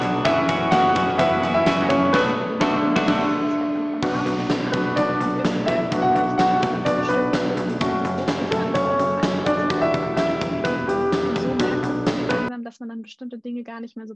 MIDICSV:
0, 0, Header, 1, 6, 480
1, 0, Start_track
1, 0, Key_signature, 2, "minor"
1, 0, Tempo, 472441
1, 258, Time_signature, 4, 2, 24, 8
1, 12684, End_track
2, 0, Start_track
2, 0, Title_t, "Grand piano"
2, 0, Program_c, 0, 0
2, 0, Control_c, 0, 64, 127
2, 0, Note_on_c, 0, 54, 48
2, 0, Note_on_c, 0, 59, 44
2, 0, Note_on_c, 0, 62, 52
2, 0, Note_on_c, 0, 64, 61
2, 0, Note_on_c, 0, 66, 67
2, 0, Note_on_c, 0, 74, 80
2, 0, Note_on_c, 0, 76, 78
2, 0, Note_on_c, 0, 78, 92
2, 252, Note_off_c, 0, 76, 0
2, 252, Note_on_c, 0, 76, 96
2, 254, Note_on_c, 0, 52, 55
2, 258, Note_off_c, 0, 59, 0
2, 258, Note_on_c, 0, 59, 51
2, 268, Note_on_c, 0, 61, 59
2, 271, Note_off_c, 0, 64, 0
2, 271, Note_on_c, 0, 64, 75
2, 272, Control_c, 0, 64, 0
2, 275, Note_off_c, 0, 54, 0
2, 276, Note_off_c, 0, 74, 0
2, 276, Note_off_c, 0, 78, 0
2, 277, Note_off_c, 0, 66, 0
2, 280, Note_off_c, 0, 62, 0
2, 445, Control_c, 0, 64, 127
2, 710, Note_off_c, 0, 64, 0
2, 722, Note_on_c, 0, 78, 101
2, 743, Note_on_c, 0, 66, 78
2, 748, Note_off_c, 0, 76, 0
2, 939, Note_off_c, 0, 52, 0
2, 941, Note_off_c, 0, 59, 0
2, 946, Note_off_c, 0, 61, 0
2, 969, Note_on_c, 0, 52, 49
2, 976, Note_on_c, 0, 59, 44
2, 979, Note_on_c, 0, 61, 54
2, 1186, Note_off_c, 0, 66, 0
2, 1188, Note_off_c, 0, 52, 0
2, 1192, Note_off_c, 0, 59, 0
2, 1194, Note_off_c, 0, 61, 0
2, 1201, Note_on_c, 0, 76, 95
2, 1223, Note_off_c, 0, 78, 0
2, 1225, Note_on_c, 0, 64, 75
2, 1550, Note_off_c, 0, 76, 0
2, 1555, Note_off_c, 0, 64, 0
2, 1566, Note_on_c, 0, 76, 94
2, 1585, Note_on_c, 0, 64, 76
2, 1915, Note_off_c, 0, 64, 0
2, 1919, Note_on_c, 0, 73, 81
2, 1941, Note_off_c, 0, 76, 0
2, 1943, Note_on_c, 0, 61, 62
2, 2162, Note_off_c, 0, 61, 0
2, 2162, Note_on_c, 0, 71, 98
2, 2174, Note_off_c, 0, 73, 0
2, 2184, Note_on_c, 0, 59, 96
2, 2185, Control_c, 0, 64, 0
2, 2331, Note_off_c, 0, 71, 0
2, 2343, Note_off_c, 0, 59, 0
2, 2378, Control_c, 0, 64, 127
2, 2641, Note_on_c, 0, 50, 94
2, 2647, Note_on_c, 0, 57, 93
2, 2810, Note_off_c, 0, 50, 0
2, 2813, Note_off_c, 0, 57, 0
2, 3001, Note_on_c, 0, 50, 89
2, 3006, Note_on_c, 0, 57, 94
2, 3104, Note_off_c, 0, 50, 0
2, 3111, Note_off_c, 0, 57, 0
2, 3120, Note_on_c, 0, 50, 91
2, 3127, Note_on_c, 0, 57, 88
2, 3289, Note_off_c, 0, 50, 0
2, 3293, Note_off_c, 0, 57, 0
2, 4084, Note_on_c, 0, 59, 46
2, 4090, Note_on_c, 0, 62, 44
2, 4095, Note_on_c, 0, 66, 52
2, 4106, Control_c, 0, 64, 0
2, 4286, Control_c, 0, 64, 127
2, 4772, Note_off_c, 0, 59, 0
2, 4776, Note_off_c, 0, 62, 0
2, 4778, Note_off_c, 0, 66, 0
2, 4796, Note_on_c, 0, 71, 73
2, 4808, Note_on_c, 0, 59, 57
2, 4813, Note_on_c, 0, 62, 38
2, 4816, Note_on_c, 0, 66, 47
2, 5029, Note_off_c, 0, 62, 0
2, 5031, Note_off_c, 0, 66, 0
2, 5039, Note_on_c, 0, 74, 83
2, 5041, Note_off_c, 0, 59, 0
2, 5052, Note_off_c, 0, 71, 0
2, 5067, Note_on_c, 0, 62, 67
2, 5492, Note_off_c, 0, 74, 0
2, 5507, Note_off_c, 0, 62, 0
2, 5752, Note_on_c, 0, 76, 80
2, 5780, Note_on_c, 0, 64, 58
2, 6005, Note_on_c, 0, 59, 48
2, 6011, Note_on_c, 0, 62, 45
2, 6017, Note_on_c, 0, 66, 54
2, 6112, Note_off_c, 0, 64, 0
2, 6116, Note_on_c, 0, 78, 87
2, 6122, Note_off_c, 0, 66, 0
2, 6134, Note_off_c, 0, 76, 0
2, 6138, Note_on_c, 0, 66, 67
2, 6464, Note_off_c, 0, 78, 0
2, 6471, Note_off_c, 0, 66, 0
2, 6479, Note_on_c, 0, 78, 86
2, 6501, Note_on_c, 0, 66, 65
2, 6694, Note_off_c, 0, 59, 0
2, 6697, Note_off_c, 0, 62, 0
2, 6944, Note_off_c, 0, 66, 0
2, 6958, Note_on_c, 0, 74, 77
2, 6966, Note_on_c, 0, 59, 42
2, 6971, Note_on_c, 0, 62, 55
2, 6972, Note_on_c, 0, 66, 47
2, 6982, Note_off_c, 0, 78, 0
2, 7186, Note_off_c, 0, 59, 0
2, 7189, Note_off_c, 0, 66, 0
2, 7199, Note_off_c, 0, 62, 0
2, 7200, Note_on_c, 0, 71, 80
2, 7214, Note_off_c, 0, 74, 0
2, 7217, Note_on_c, 0, 59, 57
2, 7654, Note_off_c, 0, 71, 0
2, 7663, Note_off_c, 0, 59, 0
2, 7931, Note_on_c, 0, 57, 52
2, 7936, Note_on_c, 0, 61, 49
2, 7943, Note_on_c, 0, 66, 56
2, 7948, Control_c, 0, 64, 0
2, 8101, Control_c, 0, 64, 127
2, 8253, Note_off_c, 0, 57, 0
2, 8255, Note_off_c, 0, 61, 0
2, 8259, Note_off_c, 0, 66, 0
2, 8644, Note_on_c, 0, 69, 77
2, 8668, Note_on_c, 0, 57, 55
2, 8700, Note_off_c, 0, 69, 0
2, 8720, Note_off_c, 0, 57, 0
2, 8881, Note_on_c, 0, 73, 85
2, 8901, Note_on_c, 0, 61, 67
2, 9335, Note_off_c, 0, 73, 0
2, 9346, Note_off_c, 0, 61, 0
2, 9612, Note_on_c, 0, 74, 78
2, 9628, Note_on_c, 0, 62, 66
2, 9851, Note_on_c, 0, 55, 47
2, 9858, Note_on_c, 0, 64, 46
2, 9863, Note_on_c, 0, 66, 58
2, 9872, Control_c, 0, 64, 0
2, 9950, Note_off_c, 0, 74, 0
2, 9958, Note_off_c, 0, 62, 0
2, 9973, Note_on_c, 0, 76, 102
2, 9974, Note_off_c, 0, 64, 0
2, 9989, Note_on_c, 0, 64, 67
2, 10064, Control_c, 0, 64, 127
2, 10314, Note_off_c, 0, 76, 0
2, 10319, Note_off_c, 0, 64, 0
2, 10329, Note_on_c, 0, 76, 83
2, 10351, Note_on_c, 0, 64, 69
2, 10792, Note_off_c, 0, 64, 0
2, 10808, Note_on_c, 0, 71, 76
2, 10829, Note_off_c, 0, 76, 0
2, 10830, Note_on_c, 0, 59, 57
2, 11048, Note_off_c, 0, 59, 0
2, 11048, Note_on_c, 0, 67, 67
2, 11056, Note_off_c, 0, 55, 0
2, 11061, Note_off_c, 0, 71, 0
2, 11071, Note_on_c, 0, 55, 51
2, 11500, Note_off_c, 0, 67, 0
2, 11513, Note_off_c, 0, 55, 0
2, 11742, Note_off_c, 0, 66, 0
2, 11775, Note_on_c, 0, 54, 48
2, 11781, Note_on_c, 0, 59, 42
2, 11786, Note_on_c, 0, 62, 53
2, 11796, Control_c, 0, 64, 0
2, 11961, Control_c, 0, 64, 127
2, 12462, Note_off_c, 0, 54, 0
2, 12466, Note_off_c, 0, 59, 0
2, 12468, Note_off_c, 0, 62, 0
2, 12487, Note_on_c, 0, 71, 73
2, 12509, Note_on_c, 0, 59, 59
2, 12684, Note_off_c, 0, 59, 0
2, 12684, Note_off_c, 0, 71, 0
2, 12684, End_track
3, 0, Start_track
3, 0, Title_t, "Clean electric guitar"
3, 0, Program_c, 1, 27
3, 0, Note_on_c, 1, 47, 80
3, 0, Note_on_c, 1, 54, 81
3, 0, Note_on_c, 1, 59, 86
3, 0, Note_on_c, 1, 62, 76
3, 0, Note_on_c, 1, 66, 87
3, 248, Note_on_c, 1, 42, 82
3, 250, Note_off_c, 1, 47, 0
3, 253, Note_off_c, 1, 54, 0
3, 254, Note_on_c, 1, 49, 76
3, 255, Note_off_c, 1, 59, 0
3, 257, Note_off_c, 1, 62, 0
3, 257, Note_on_c, 1, 52, 87
3, 259, Note_on_c, 1, 59, 86
3, 261, Note_off_c, 1, 66, 0
3, 261, Note_on_c, 1, 61, 82
3, 265, Note_on_c, 1, 66, 84
3, 480, Note_off_c, 1, 66, 0
3, 488, Note_off_c, 1, 61, 0
3, 493, Note_off_c, 1, 42, 0
3, 493, Note_on_c, 1, 66, 64
3, 495, Note_off_c, 1, 49, 0
3, 497, Note_off_c, 1, 52, 0
3, 498, Note_off_c, 1, 59, 0
3, 501, Note_on_c, 1, 61, 55
3, 509, Note_on_c, 1, 59, 55
3, 513, Note_on_c, 1, 52, 47
3, 724, Note_off_c, 1, 52, 0
3, 729, Note_off_c, 1, 59, 0
3, 730, Note_on_c, 1, 42, 86
3, 732, Note_off_c, 1, 61, 0
3, 734, Note_on_c, 1, 49, 90
3, 735, Note_off_c, 1, 66, 0
3, 736, Note_on_c, 1, 52, 91
3, 741, Note_on_c, 1, 59, 95
3, 744, Note_on_c, 1, 61, 83
3, 746, Note_on_c, 1, 66, 89
3, 959, Note_off_c, 1, 66, 0
3, 969, Note_off_c, 1, 61, 0
3, 972, Note_on_c, 1, 66, 55
3, 973, Note_off_c, 1, 42, 0
3, 975, Note_off_c, 1, 49, 0
3, 975, Note_off_c, 1, 59, 0
3, 976, Note_off_c, 1, 52, 0
3, 981, Note_on_c, 1, 61, 51
3, 987, Note_on_c, 1, 59, 50
3, 995, Note_on_c, 1, 52, 45
3, 1197, Note_off_c, 1, 52, 0
3, 1205, Note_off_c, 1, 59, 0
3, 1209, Note_on_c, 1, 52, 61
3, 1213, Note_off_c, 1, 61, 0
3, 1214, Note_off_c, 1, 66, 0
3, 1217, Note_on_c, 1, 59, 69
3, 1226, Note_on_c, 1, 61, 70
3, 1229, Note_on_c, 1, 66, 69
3, 1435, Note_off_c, 1, 66, 0
3, 1446, Note_off_c, 1, 61, 0
3, 1447, Note_on_c, 1, 66, 54
3, 1452, Note_off_c, 1, 52, 0
3, 1453, Note_off_c, 1, 59, 0
3, 1458, Note_on_c, 1, 61, 57
3, 1465, Note_on_c, 1, 59, 49
3, 1471, Note_on_c, 1, 52, 45
3, 1687, Note_off_c, 1, 52, 0
3, 1689, Note_off_c, 1, 59, 0
3, 1689, Note_on_c, 1, 42, 86
3, 1690, Note_off_c, 1, 61, 0
3, 1691, Note_off_c, 1, 66, 0
3, 1692, Note_on_c, 1, 49, 90
3, 1699, Note_on_c, 1, 52, 86
3, 1701, Note_on_c, 1, 59, 86
3, 1702, Note_on_c, 1, 61, 91
3, 1704, Note_on_c, 1, 66, 88
3, 2163, Note_off_c, 1, 49, 0
3, 2167, Note_on_c, 1, 47, 95
3, 2170, Note_off_c, 1, 52, 0
3, 2171, Note_off_c, 1, 42, 0
3, 2174, Note_off_c, 1, 59, 0
3, 2174, Note_on_c, 1, 54, 89
3, 2177, Note_off_c, 1, 61, 0
3, 2178, Note_on_c, 1, 57, 94
3, 2181, Note_off_c, 1, 66, 0
3, 2181, Note_on_c, 1, 62, 95
3, 2185, Note_on_c, 1, 66, 89
3, 2333, Note_off_c, 1, 47, 0
3, 2337, Note_off_c, 1, 54, 0
3, 2339, Note_off_c, 1, 57, 0
3, 2341, Note_off_c, 1, 62, 0
3, 2344, Note_off_c, 1, 66, 0
3, 2653, Note_on_c, 1, 47, 94
3, 2655, Note_on_c, 1, 54, 94
3, 2661, Note_on_c, 1, 57, 99
3, 2664, Note_on_c, 1, 62, 100
3, 2669, Note_on_c, 1, 66, 97
3, 2816, Note_off_c, 1, 47, 0
3, 2818, Note_off_c, 1, 54, 0
3, 2821, Note_off_c, 1, 57, 0
3, 2823, Note_off_c, 1, 62, 0
3, 2825, Note_off_c, 1, 66, 0
3, 3006, Note_on_c, 1, 66, 95
3, 3020, Note_on_c, 1, 62, 91
3, 3028, Note_on_c, 1, 57, 89
3, 3111, Note_off_c, 1, 66, 0
3, 3119, Note_off_c, 1, 62, 0
3, 3124, Note_off_c, 1, 57, 0
3, 3131, Note_on_c, 1, 54, 97
3, 3139, Note_on_c, 1, 57, 90
3, 3146, Note_on_c, 1, 62, 95
3, 3153, Note_on_c, 1, 66, 90
3, 3295, Note_off_c, 1, 54, 0
3, 3300, Note_off_c, 1, 57, 0
3, 3304, Note_off_c, 1, 62, 0
3, 3308, Note_off_c, 1, 66, 0
3, 12684, End_track
4, 0, Start_track
4, 0, Title_t, "Analog synth bass"
4, 0, Program_c, 2, 38
4, 19, Note_on_c, 2, 35, 103
4, 215, Note_off_c, 2, 35, 0
4, 255, Note_on_c, 2, 30, 112
4, 452, Note_off_c, 2, 30, 0
4, 497, Note_on_c, 2, 30, 102
4, 694, Note_off_c, 2, 30, 0
4, 742, Note_on_c, 2, 30, 100
4, 937, Note_off_c, 2, 30, 0
4, 974, Note_on_c, 2, 30, 95
4, 1171, Note_off_c, 2, 30, 0
4, 1211, Note_on_c, 2, 30, 98
4, 1410, Note_off_c, 2, 30, 0
4, 1459, Note_on_c, 2, 30, 93
4, 1654, Note_off_c, 2, 30, 0
4, 1693, Note_on_c, 2, 30, 105
4, 1890, Note_off_c, 2, 30, 0
4, 1932, Note_on_c, 2, 30, 102
4, 2130, Note_off_c, 2, 30, 0
4, 2172, Note_on_c, 2, 35, 111
4, 2336, Note_off_c, 2, 35, 0
4, 2651, Note_on_c, 2, 35, 100
4, 2815, Note_off_c, 2, 35, 0
4, 3009, Note_on_c, 2, 35, 96
4, 3113, Note_off_c, 2, 35, 0
4, 3129, Note_on_c, 2, 35, 99
4, 3294, Note_off_c, 2, 35, 0
4, 4089, Note_on_c, 2, 35, 96
4, 4287, Note_off_c, 2, 35, 0
4, 4327, Note_on_c, 2, 35, 98
4, 4526, Note_off_c, 2, 35, 0
4, 4572, Note_on_c, 2, 35, 87
4, 4769, Note_off_c, 2, 35, 0
4, 4810, Note_on_c, 2, 35, 82
4, 5008, Note_off_c, 2, 35, 0
4, 5048, Note_on_c, 2, 35, 98
4, 5247, Note_off_c, 2, 35, 0
4, 5288, Note_on_c, 2, 35, 83
4, 5487, Note_off_c, 2, 35, 0
4, 5532, Note_on_c, 2, 35, 88
4, 5729, Note_off_c, 2, 35, 0
4, 5771, Note_on_c, 2, 35, 88
4, 5969, Note_off_c, 2, 35, 0
4, 6013, Note_on_c, 2, 35, 90
4, 6210, Note_off_c, 2, 35, 0
4, 6252, Note_on_c, 2, 35, 96
4, 6449, Note_off_c, 2, 35, 0
4, 6494, Note_on_c, 2, 35, 99
4, 6691, Note_off_c, 2, 35, 0
4, 6734, Note_on_c, 2, 35, 91
4, 6931, Note_off_c, 2, 35, 0
4, 6973, Note_on_c, 2, 35, 95
4, 7171, Note_off_c, 2, 35, 0
4, 7210, Note_on_c, 2, 35, 87
4, 7409, Note_off_c, 2, 35, 0
4, 7448, Note_on_c, 2, 35, 100
4, 7648, Note_off_c, 2, 35, 0
4, 7691, Note_on_c, 2, 35, 86
4, 7934, Note_on_c, 2, 30, 94
4, 7949, Note_off_c, 2, 35, 0
4, 8131, Note_off_c, 2, 30, 0
4, 8174, Note_on_c, 2, 30, 104
4, 8372, Note_off_c, 2, 30, 0
4, 8414, Note_on_c, 2, 30, 95
4, 8612, Note_off_c, 2, 30, 0
4, 8656, Note_on_c, 2, 30, 99
4, 8853, Note_off_c, 2, 30, 0
4, 8892, Note_on_c, 2, 30, 97
4, 9091, Note_off_c, 2, 30, 0
4, 9131, Note_on_c, 2, 30, 86
4, 9331, Note_off_c, 2, 30, 0
4, 9375, Note_on_c, 2, 30, 104
4, 9573, Note_off_c, 2, 30, 0
4, 9614, Note_on_c, 2, 30, 91
4, 9812, Note_off_c, 2, 30, 0
4, 9855, Note_on_c, 2, 28, 105
4, 10053, Note_off_c, 2, 28, 0
4, 10100, Note_on_c, 2, 28, 98
4, 10296, Note_off_c, 2, 28, 0
4, 10331, Note_on_c, 2, 28, 93
4, 10531, Note_off_c, 2, 28, 0
4, 10581, Note_on_c, 2, 28, 88
4, 10777, Note_off_c, 2, 28, 0
4, 10819, Note_on_c, 2, 28, 92
4, 11016, Note_off_c, 2, 28, 0
4, 11056, Note_on_c, 2, 28, 77
4, 11254, Note_off_c, 2, 28, 0
4, 11296, Note_on_c, 2, 28, 98
4, 11494, Note_off_c, 2, 28, 0
4, 11541, Note_on_c, 2, 28, 81
4, 11738, Note_off_c, 2, 28, 0
4, 11780, Note_on_c, 2, 35, 105
4, 11977, Note_off_c, 2, 35, 0
4, 12017, Note_on_c, 2, 35, 92
4, 12216, Note_off_c, 2, 35, 0
4, 12262, Note_on_c, 2, 35, 94
4, 12458, Note_off_c, 2, 35, 0
4, 12502, Note_on_c, 2, 35, 90
4, 12684, Note_off_c, 2, 35, 0
4, 12684, End_track
5, 0, Start_track
5, 0, Title_t, "Downlifter"
5, 0, Program_c, 3, 103
5, 4092, Note_on_c, 3, 60, 65
5, 7935, Note_off_c, 3, 60, 0
5, 12684, End_track
6, 0, Start_track
6, 0, Title_t, "Drums"
6, 16, Note_on_c, 9, 42, 70
6, 118, Note_off_c, 9, 42, 0
6, 256, Note_on_c, 9, 42, 91
6, 257, Note_on_c, 9, 36, 109
6, 357, Note_off_c, 9, 42, 0
6, 359, Note_off_c, 9, 36, 0
6, 493, Note_on_c, 9, 42, 69
6, 497, Note_on_c, 9, 36, 91
6, 595, Note_off_c, 9, 42, 0
6, 599, Note_off_c, 9, 36, 0
6, 730, Note_on_c, 9, 42, 98
6, 731, Note_on_c, 9, 38, 114
6, 832, Note_off_c, 9, 42, 0
6, 833, Note_off_c, 9, 38, 0
6, 967, Note_on_c, 9, 42, 69
6, 976, Note_on_c, 9, 36, 88
6, 1069, Note_off_c, 9, 42, 0
6, 1077, Note_off_c, 9, 36, 0
6, 1212, Note_on_c, 9, 36, 88
6, 1212, Note_on_c, 9, 42, 94
6, 1314, Note_off_c, 9, 36, 0
6, 1314, Note_off_c, 9, 42, 0
6, 1456, Note_on_c, 9, 42, 73
6, 1558, Note_off_c, 9, 42, 0
6, 1691, Note_on_c, 9, 38, 115
6, 1694, Note_on_c, 9, 42, 103
6, 1792, Note_off_c, 9, 38, 0
6, 1795, Note_off_c, 9, 42, 0
6, 1931, Note_on_c, 9, 42, 71
6, 1933, Note_on_c, 9, 36, 86
6, 2032, Note_off_c, 9, 42, 0
6, 2034, Note_off_c, 9, 36, 0
6, 2172, Note_on_c, 9, 38, 104
6, 2172, Note_on_c, 9, 49, 79
6, 2173, Note_on_c, 9, 36, 105
6, 2274, Note_off_c, 9, 36, 0
6, 2274, Note_off_c, 9, 38, 0
6, 2274, Note_off_c, 9, 49, 0
6, 2651, Note_on_c, 9, 38, 102
6, 2652, Note_on_c, 9, 36, 110
6, 2753, Note_off_c, 9, 38, 0
6, 2754, Note_off_c, 9, 36, 0
6, 3010, Note_on_c, 9, 38, 100
6, 3011, Note_on_c, 9, 36, 102
6, 3111, Note_off_c, 9, 38, 0
6, 3113, Note_off_c, 9, 36, 0
6, 3130, Note_on_c, 9, 38, 98
6, 3130, Note_on_c, 9, 49, 77
6, 3131, Note_on_c, 9, 36, 98
6, 3232, Note_off_c, 9, 36, 0
6, 3232, Note_off_c, 9, 38, 0
6, 3232, Note_off_c, 9, 49, 0
6, 4089, Note_on_c, 9, 49, 74
6, 4090, Note_on_c, 9, 36, 93
6, 4190, Note_off_c, 9, 49, 0
6, 4192, Note_off_c, 9, 36, 0
6, 4333, Note_on_c, 9, 42, 58
6, 4434, Note_off_c, 9, 42, 0
6, 4453, Note_on_c, 9, 38, 29
6, 4555, Note_off_c, 9, 38, 0
6, 4568, Note_on_c, 9, 42, 81
6, 4569, Note_on_c, 9, 38, 94
6, 4670, Note_off_c, 9, 42, 0
6, 4671, Note_off_c, 9, 38, 0
6, 4807, Note_on_c, 9, 42, 60
6, 4812, Note_on_c, 9, 36, 77
6, 4909, Note_off_c, 9, 42, 0
6, 4914, Note_off_c, 9, 36, 0
6, 5050, Note_on_c, 9, 36, 71
6, 5055, Note_on_c, 9, 42, 84
6, 5152, Note_off_c, 9, 36, 0
6, 5156, Note_off_c, 9, 42, 0
6, 5293, Note_on_c, 9, 42, 63
6, 5394, Note_off_c, 9, 42, 0
6, 5533, Note_on_c, 9, 38, 97
6, 5536, Note_on_c, 9, 42, 89
6, 5634, Note_off_c, 9, 38, 0
6, 5638, Note_off_c, 9, 42, 0
6, 5772, Note_on_c, 9, 36, 76
6, 5772, Note_on_c, 9, 42, 60
6, 5873, Note_off_c, 9, 36, 0
6, 5873, Note_off_c, 9, 42, 0
6, 6014, Note_on_c, 9, 36, 96
6, 6015, Note_on_c, 9, 42, 84
6, 6116, Note_off_c, 9, 36, 0
6, 6116, Note_off_c, 9, 42, 0
6, 6258, Note_on_c, 9, 42, 55
6, 6360, Note_off_c, 9, 42, 0
6, 6492, Note_on_c, 9, 42, 81
6, 6493, Note_on_c, 9, 38, 91
6, 6594, Note_off_c, 9, 42, 0
6, 6595, Note_off_c, 9, 38, 0
6, 6731, Note_on_c, 9, 42, 64
6, 6735, Note_on_c, 9, 36, 78
6, 6832, Note_off_c, 9, 42, 0
6, 6837, Note_off_c, 9, 36, 0
6, 6972, Note_on_c, 9, 36, 74
6, 6975, Note_on_c, 9, 42, 83
6, 7074, Note_off_c, 9, 36, 0
6, 7077, Note_off_c, 9, 42, 0
6, 7213, Note_on_c, 9, 42, 61
6, 7314, Note_off_c, 9, 42, 0
6, 7451, Note_on_c, 9, 38, 94
6, 7454, Note_on_c, 9, 42, 92
6, 7552, Note_off_c, 9, 38, 0
6, 7556, Note_off_c, 9, 42, 0
6, 7693, Note_on_c, 9, 42, 62
6, 7794, Note_off_c, 9, 42, 0
6, 7819, Note_on_c, 9, 42, 46
6, 7921, Note_off_c, 9, 42, 0
6, 7933, Note_on_c, 9, 42, 83
6, 7936, Note_on_c, 9, 36, 93
6, 8034, Note_off_c, 9, 42, 0
6, 8037, Note_off_c, 9, 36, 0
6, 8177, Note_on_c, 9, 42, 60
6, 8279, Note_off_c, 9, 42, 0
6, 8301, Note_on_c, 9, 38, 30
6, 8402, Note_off_c, 9, 38, 0
6, 8409, Note_on_c, 9, 42, 82
6, 8410, Note_on_c, 9, 38, 99
6, 8511, Note_off_c, 9, 42, 0
6, 8512, Note_off_c, 9, 38, 0
6, 8652, Note_on_c, 9, 42, 64
6, 8657, Note_on_c, 9, 36, 79
6, 8754, Note_off_c, 9, 42, 0
6, 8759, Note_off_c, 9, 36, 0
6, 8891, Note_on_c, 9, 42, 84
6, 8894, Note_on_c, 9, 36, 73
6, 8993, Note_off_c, 9, 42, 0
6, 8996, Note_off_c, 9, 36, 0
6, 9138, Note_on_c, 9, 42, 62
6, 9240, Note_off_c, 9, 42, 0
6, 9375, Note_on_c, 9, 38, 100
6, 9378, Note_on_c, 9, 42, 92
6, 9477, Note_off_c, 9, 38, 0
6, 9480, Note_off_c, 9, 42, 0
6, 9613, Note_on_c, 9, 42, 64
6, 9616, Note_on_c, 9, 36, 78
6, 9715, Note_off_c, 9, 42, 0
6, 9718, Note_off_c, 9, 36, 0
6, 9856, Note_on_c, 9, 42, 82
6, 9858, Note_on_c, 9, 36, 100
6, 9958, Note_off_c, 9, 42, 0
6, 9959, Note_off_c, 9, 36, 0
6, 10099, Note_on_c, 9, 42, 62
6, 10101, Note_on_c, 9, 36, 82
6, 10201, Note_off_c, 9, 42, 0
6, 10202, Note_off_c, 9, 36, 0
6, 10336, Note_on_c, 9, 42, 83
6, 10337, Note_on_c, 9, 38, 94
6, 10438, Note_off_c, 9, 38, 0
6, 10438, Note_off_c, 9, 42, 0
6, 10577, Note_on_c, 9, 42, 59
6, 10581, Note_on_c, 9, 36, 81
6, 10679, Note_off_c, 9, 42, 0
6, 10683, Note_off_c, 9, 36, 0
6, 10819, Note_on_c, 9, 36, 69
6, 10823, Note_on_c, 9, 42, 80
6, 10921, Note_off_c, 9, 36, 0
6, 10924, Note_off_c, 9, 42, 0
6, 11066, Note_on_c, 9, 42, 66
6, 11168, Note_off_c, 9, 42, 0
6, 11303, Note_on_c, 9, 38, 98
6, 11306, Note_on_c, 9, 42, 83
6, 11404, Note_off_c, 9, 38, 0
6, 11408, Note_off_c, 9, 42, 0
6, 11540, Note_on_c, 9, 36, 77
6, 11542, Note_on_c, 9, 42, 58
6, 11642, Note_off_c, 9, 36, 0
6, 11644, Note_off_c, 9, 42, 0
6, 11782, Note_on_c, 9, 36, 97
6, 11784, Note_on_c, 9, 42, 84
6, 11883, Note_off_c, 9, 36, 0
6, 11885, Note_off_c, 9, 42, 0
6, 12024, Note_on_c, 9, 42, 60
6, 12126, Note_off_c, 9, 42, 0
6, 12258, Note_on_c, 9, 42, 83
6, 12259, Note_on_c, 9, 38, 95
6, 12360, Note_off_c, 9, 42, 0
6, 12361, Note_off_c, 9, 38, 0
6, 12495, Note_on_c, 9, 42, 64
6, 12502, Note_on_c, 9, 36, 80
6, 12597, Note_off_c, 9, 42, 0
6, 12604, Note_off_c, 9, 36, 0
6, 12684, End_track
0, 0, End_of_file